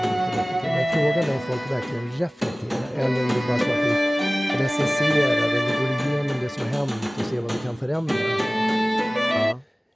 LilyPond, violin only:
\new Staff \with { instrumentName = "Violin" } { \time 4/4 \tempo 4 = 101 fis''4 e''4 b'4. r8 | r4 b'4 d''4 g''8 d''8~ | d''2. r4 | r4. g'8 a'4 b'16 d''16 e''8 | }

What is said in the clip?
minuter att reflektera. Men frågan är om folk verkligen reflekterar eller om det är bara så att vi recenserar eller går igenom det som har hänt och ser vad vi kan förändra. Ja.